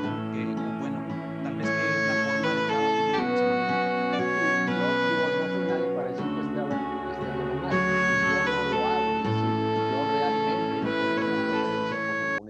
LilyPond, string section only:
\new Staff \with { instrumentName = "String section" } { \clef bass \time 6/8 \key a \major \tempo 4. = 39 << { cis'2.~ | cis'2. | fis'2. | cis'2. | } \\ { <a, e>2. | <b, fis>2. | <d, cis>2. | <a, e>2. | } >> }